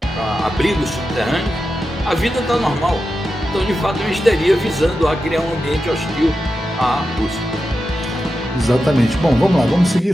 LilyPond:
<<
  \new Staff \with { instrumentName = "Lead electric guitar" } { \time 4/4 \key a \major \tempo 4 = 168 <gis' gis''>4 <fis' fis''>8 <e' e''>4. <fis' fis''>4 | <e' e''>4 <cis' cis''>8 <b b'>2 r8 | <g' g''>4 <fis' fis''>8 <e' e''>4 r8 <fis' fis''>8 <g' g''>8~ | <g' g''>4. r2 r8 |
<gis' gis''>4 <fis' fis''>8 <e' e''>4. <fis' fis''>4 | <e' e''>4 <cis' cis''>8 <b b'>2 r8 | <cis' cis''>4 <cis' cis''>8 <cis' cis''>4. <e' e''>4 | }
  \new Staff \with { instrumentName = "Distorted electric guitar" } { \clef bass \time 4/4 \key a \major <e, b, e>4 <e, b, e>8 <e, b, e>8 <e, b, e>4 <e, b, e>8 <e, b, e>8 | <e, b, e>4 <e, b, e>8 <e, b, e>8 <e, b, e>4 <e, b, e>8 <e, b, e>8 | <g, d g>4 <g, d g>8 <g, d g>8 <g, d g>4 <g, d g>8 <g, d g>8 | <g, d g>4 <g, d g>8 <g, d g>8 <g, d g>4 <g, d g>8 <g, d g>8 |
<a, e a>4 <a, e a>8 <a, e a>8 <a, e a>4 <a, e a>8 <a, e a>8 | <a, e a>4 <a, e a>8 <a, e a>8 <a, e a>4 <a, e a>8 <a, e a>8 | <cis gis cis'>4 <cis gis cis'>8 <cis gis cis'>8 <cis gis cis'>4 <cis gis cis'>8 <cis gis cis'>8 | }
  \new Staff \with { instrumentName = "Overdriven electric guitar" } { \clef bass \time 4/4 \key a \major <e, b, e>4 <e, b, e>8 <e, b, e>8 <e, b, e>4 <e, b, e>8 <e, b, e>8 | <e, b, e>4 <e, b, e>8 <e, b, e>8 <e, b, e>4 <e, b, e>8 <e, b, e>8 | <g, d g>4 <g, d g>8 <g, d g>8 <g, d g>4 <g, d g>8 <g, d g>8 | <g, d g>4 <g, d g>8 <g, d g>8 <g, d g>4 <g, d g>8 <g, d g>8 |
<a, e a>4 <a, e a>8 <a, e a>8 <a, e a>4 <a, e a>8 <a, e a>8 | <a, e a>4 <a, e a>8 <a, e a>8 <a, e a>4 <a, e a>8 <a, e a>8 | <cis gis cis'>4 <cis gis cis'>8 <cis gis cis'>8 <cis gis cis'>4 <cis gis cis'>8 <cis gis cis'>8 | }
  \new Staff \with { instrumentName = "Picked electric bass" } { \clef bass \time 4/4 \key a \major e,,8 e,,8 e,,8 e,,8 e,,8 e,,8 e,,8 b,,8 | e,,8 e,,8 e,,4 e,,8 e,,8 e,,8 e,,8 | g,,8 g,,8 g,,8 g,,8 g,,8 g,,8 g,,8 d,8 | g,,8 g,,8 g,,4 g,,8 g,,8 g,,8 g,,8 |
a,,8 a,,8 a,,8 a,,8 a,,8 a,,8 a,,8 e,8 | a,,8 a,,8 a,,4 a,,8 a,,8 a,,8 b,,8 | cis,8 cis,8 cis,8 cis,8 cis,8 cis,8 cis,8 gis,8 | }
  \new DrumStaff \with { instrumentName = "Drums" } \drummode { \time 4/4 <cymc bd>4 <cymc sn>8 bd8 <cymc bd>4 <cymc sn>4 | <cymc bd>4 <cymc sn>8 bd8 <cymc bd>4 <cymc sn>4 | <cymc bd>4 <cymc sn>8 bd8 <cymc bd>4 <cymc sn>4 | <cymc bd>4 <cymc sn>8 bd8 <cymc bd>4 <cymc sn>4 |
<cymc bd>4 <cymc sn>8 bd8 <cymc bd>4 <cymc sn>4 | <cymc bd>4 <cymc sn>8 bd8 <cymc bd>4 <cymc sn>4 | <cymc bd>4 <cymc sn>8 bd8 <cymc bd>4 <cymc sn>4 | }
>>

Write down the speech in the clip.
para abrigos subterrâneos, a vida está normal. Então, de fato, é uma histeria visando a criar um ambiente hostil à Rússia. Exatamente. Bom, vamos lá, vamos seguir.